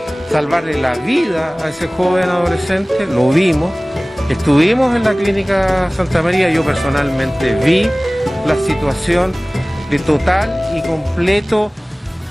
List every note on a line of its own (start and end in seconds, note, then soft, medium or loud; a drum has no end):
0.00 0.30 B4 medium
0.07 0.18 E2 medium
0.07 0.72 B2 medium
0.07 0.73 D3 medium
0.07 0.73 G3 medium
0.07 0.50 B3 medium
0.07 0.72 B3 medium
0.07 0.72 E4 medium
0.07 high bongo medium
0.07 high conga soft
0.07 long guiro medium
0.07 maracas medium
0.18 0.39 E2 medium
0.29 0.71 A4 loud
0.29 high bongo soft
0.29 high conga soft
0.29 maracas soft
0.51 0.72 D4 medium
0.51 high bongo medium
0.51 high conga medium
0.51 short guiro medium
0.51 claves medium
0.51 maracas soft
0.72 1.55 E2 medium
0.72 0.93 D3 medium
0.72 0.93 G3 medium
0.72 0.93 B3 medium
0.72 1.15 E4 medium
0.72 0.94 E4 medium
0.72 0.80 G4 medium
0.72 high bongo soft
0.72 high conga soft
0.72 short guiro medium
0.72 maracas medium
0.94 1.15 F#4 medium
0.94 muted steel-string acoustic guitar stroke soft
0.94 high bongo medium
0.94 high conga soft
0.94 long guiro medium
0.94 maracas medium
1.15 1.58 B3 medium
1.15 1.57 E4 medium
1.15 high conga soft
1.15 claves medium
1.15 maracas soft
1.36 1.80 D3 medium
1.36 1.80 G3 soft
1.36 1.81 B3 medium
1.36 1.81 E4 soft
1.36 high bongo soft
1.36 low bongo medium
1.36 high conga medium
1.36 short guiro medium
1.36 maracas soft
1.58 2.01 E4 medium
1.58 high bongo soft
1.58 high conga medium
1.58 short guiro medium
1.58 maracas medium
1.80 1.91 E2 medium
1.80 2.48 E3 medium
1.80 2.46 A3 medium
1.80 2.45 C#4 medium
1.80 2.45 F#4 medium
1.80 high bongo medium
1.80 high conga soft
1.80 long guiro medium
1.80 claves medium
1.80 maracas medium
1.92 2.12 E2 medium
2.02 2.44 C#4 medium
2.02 2.47 F#4 medium
2.02 high bongo soft
2.02 high conga soft
2.02 maracas soft
2.22 high bongo medium
2.22 high conga loud
2.22 short guiro medium
2.22 maracas soft
2.45 3.27 E2 medium
2.45 2.67 A3 medium
2.45 2.66 C#4 medium
2.45 2.66 F#4 medium
2.45 2.91 G4 medium
2.45 2.88 F#5 medium
2.45 high bongo soft
2.45 short guiro medium
2.45 maracas medium
2.66 muted steel-string acoustic guitar stroke medium
2.66 high bongo medium
2.66 high conga soft
2.66 long guiro medium
2.66 claves medium
2.66 maracas medium
2.88 2.96 A4 medium
2.88 3.31 C#5 medium
2.88 high conga soft
2.88 maracas soft
3.10 3.52 E3 soft
3.10 3.53 A3 soft
3.10 3.53 C#4 soft
3.10 3.53 F#4 medium
3.10 3.32 C#5 medium
3.10 high bongo soft
3.10 low bongo medium
3.10 high conga medium
3.10 short guiro medium
3.10 maracas soft
3.31 3.53 D5 medium
3.31 4.14 D5 loud
3.31 high bongo soft
3.31 high conga medium
3.31 short guiro medium
3.31 claves medium
3.31 maracas medium
3.52 3.63 D2 medium
3.52 4.17 D3 medium
3.52 4.17 F#3 medium
3.52 4.17 A3 medium
3.52 3.95 E4 medium
3.52 4.17 E4 medium
3.52 4.17 F#4 medium
3.52 high bongo medium
3.52 high conga soft
3.52 long guiro medium
3.52 maracas medium
3.63 3.84 D2 medium
3.74 high bongo soft
3.74 high conga soft
3.74 maracas soft
3.96 4.17 A4 medium
3.96 high bongo medium
3.96 high conga loud
3.96 short guiro medium
3.96 claves medium
3.96 maracas soft
4.17 5.00 D2 medium
4.17 4.39 F#3 medium
4.17 4.39 A3 medium
4.17 4.39 E4 medium
4.17 4.39 F#4 medium
4.17 4.60 D5 medium
4.17 high bongo soft
4.17 high conga soft
4.17 short guiro medium
4.17 maracas medium
4.39 muted steel-string acoustic guitar stroke medium
4.39 high bongo medium
4.39 high conga soft
4.39 long guiro medium
4.39 maracas medium
4.60 5.03 E4 medium
4.60 high bongo medium
4.60 high conga medium
4.60 claves medium
4.60 maracas soft
4.82 5.25 F#3 medium
4.82 5.25 A3 soft
4.82 5.25 E4 medium
4.82 5.25 F#4 medium
4.82 short guiro medium
4.82 maracas soft
5.03 5.25 G4 medium
5.03 low bongo medium
5.03 low conga loud
5.03 short guiro medium
5.03 maracas medium
5.25 5.56 G1 medium
5.25 5.67 D3 medium
5.25 5.68 G3 medium
5.25 5.68 D4 medium
5.25 5.69 G4 medium
5.25 high bongo medium
5.25 high conga soft
5.25 long guiro medium
5.25 claves medium
5.25 maracas medium
5.47 high bongo soft
5.47 high conga soft
5.47 maracas medium
5.57 5.88 G1 medium
5.68 5.89 D3 medium
5.68 5.90 G3 medium
5.68 5.89 D4 medium
5.68 5.88 G4 medium
5.68 high bongo medium
5.68 high conga loud
5.68 short guiro medium
5.68 maracas medium
5.89 6.10 B1 medium
5.89 6.11 G3 soft
5.89 6.11 D4 soft
5.89 6.10 G4 medium
5.89 high bongo soft
5.89 high conga soft
5.89 short guiro medium
5.89 maracas soft
6.11 6.21 E1 loud
6.11 muted steel-string acoustic guitar stroke medium
6.11 high bongo medium
6.11 high conga soft
6.11 low conga medium
6.11 long guiro medium
6.11 claves medium
6.11 maracas medium
6.22 6.63 E1 medium
6.33 6.54 F#5 medium
6.33 high bongo soft
6.33 high conga soft
6.33 maracas medium
6.54 6.75 B2 medium
6.54 6.75 D3 medium
6.54 6.75 G3 medium
6.54 6.75 B3 medium
6.54 6.75 E4 medium
6.54 6.75 E5 medium
6.54 high bongo soft
6.54 low bongo medium
6.54 high conga medium
6.54 short guiro medium
6.54 maracas medium
6.64 6.75 E1 medium
6.75 6.96 D2 loud
6.75 6.96 G3 soft
6.75 6.97 B3 soft
6.75 6.97 E4 soft
6.75 6.96 D5 loud
6.75 short guiro medium
6.75 claves medium
6.75 maracas soft
6.97 7.28 A1 medium
6.97 7.38 E3 medium
6.97 7.39 G3 medium
6.97 7.40 C4 medium
6.97 7.40 E4 medium
6.97 7.18 C5 medium
6.97 high bongo medium
6.97 high conga soft
6.97 long guiro medium
6.97 maracas medium
7.18 7.39 E4 medium
7.18 high bongo soft
7.18 high conga soft
7.29 7.60 A1 medium
7.40 7.61 E3 medium
7.40 7.61 G3 medium
7.40 7.61 C4 medium
7.40 7.61 E4 medium
7.40 7.61 G4 medium
7.40 high bongo medium
7.40 high conga loud
7.40 short guiro medium
7.40 claves medium
7.40 maracas medium
7.61 7.82 E2 medium
7.61 7.83 G3 soft
7.61 7.83 C4 soft
7.61 7.83 E4 medium
7.61 7.83 B4 loud
7.61 high bongo soft
7.61 short guiro medium
7.61 maracas soft
7.83 7.93 D2 loud
7.83 8.04 C5 loud
7.83 muted steel-string acoustic guitar stroke medium
7.83 high bongo medium
7.83 high conga soft
7.83 long guiro medium
7.83 maracas medium
7.93 8.35 D2 medium
8.04 8.25 B4 medium
8.04 high bongo soft
8.04 high conga soft
8.04 claves medium
8.26 8.47 D3 medium
8.26 8.47 A3 medium
8.26 8.48 C4 medium
8.26 8.47 F#4 medium
8.26 8.47 A4 medium
8.26 high bongo soft
8.26 low bongo medium
8.26 high conga medium
8.26 short guiro medium
8.26 maracas medium
8.37 8.47 D2 medium
8.47 8.68 D2 loud
8.47 8.69 A3 soft
8.47 8.69 C4 soft
8.47 8.69 F#4 soft
8.47 8.69 G4 medium
8.47 high conga medium
8.47 short guiro medium
8.47 maracas soft
8.68 9.00 G1 loud
8.68 9.11 D3 medium
8.68 9.12 G3 medium
8.68 9.12 D4 medium
8.68 9.12 G4 medium
8.68 9.30 A4 medium
8.68 high bongo medium
8.68 high conga soft
8.68 long guiro medium
8.68 claves medium
8.68 maracas medium
8.90 high bongo soft
8.90 high conga soft
8.90 maracas medium
9.01 9.32 G1 medium
9.11 9.33 D3 medium
9.11 9.33 G3 medium
9.11 9.34 D4 medium
9.11 9.32 G4 medium
9.11 high bongo medium
9.11 high conga loud
9.11 short guiro medium
9.11 maracas medium
9.33 9.54 F#1 medium
9.33 9.55 G3 soft
9.33 9.55 D4 soft
9.33 10.37 E4 medium
9.33 9.54 G4 soft
9.33 high bongo soft
9.33 high conga soft
9.33 short guiro medium
9.33 maracas soft
9.54 9.65 E1 loud
9.54 muted steel-string acoustic guitar stroke medium
9.54 high bongo medium
9.54 high conga soft
9.54 low conga medium
9.54 long guiro medium
9.54 claves medium
9.54 maracas medium
9.65 10.06 E1 medium
9.76 high bongo soft
9.76 high conga soft
9.76 low conga medium
9.98 10.19 B2 medium
9.98 10.20 D3 medium
9.98 10.19 G3 medium
9.98 10.19 B3 medium
9.98 10.18 E4 medium
9.98 high bongo soft
9.98 low bongo medium
9.98 high conga medium
9.98 short guiro medium
9.98 maracas medium
10.08 10.19 E1 medium
10.19 10.40 D2 loud
10.19 10.41 G3 soft
10.19 10.41 B3 soft
10.19 10.40 E4 soft
10.19 high conga medium
10.19 short guiro medium
10.19 claves medium
10.19 maracas soft
10.41 10.72 A1 loud
10.41 10.84 E3 medium
10.41 10.84 G3 medium
10.41 10.84 C4 medium
10.41 10.84 E4 medium
10.41 high bongo medium
10.41 high conga soft
10.41 long guiro medium
10.41 maracas medium
10.63 high bongo soft
10.63 high conga soft
10.72 11.04 A1 medium
10.84 11.05 E3 medium
10.84 11.06 G3 medium
10.84 11.06 C4 medium
10.84 11.05 E4 medium
10.84 high bongo medium
10.84 high conga medium
10.84 short guiro medium
10.84 claves medium
10.84 maracas medium
11.05 11.26 E2 medium
11.05 11.26 G3 medium
11.05 11.26 C4 medium
11.05 11.27 E4 soft
11.05 high bongo soft
11.05 short guiro medium
11.05 maracas soft
11.27 11.37 D2 loud
11.27 muted steel-string acoustic guitar stroke medium
11.27 high bongo medium
11.27 high conga soft
11.27 long guiro medium
11.27 maracas medium
11.37 11.51 D2 medium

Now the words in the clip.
salvarle la vida a ese joven adolescente, lo vimos. Estuvimos en la clínica Santa María, yo personalmente vi la situación de total y completo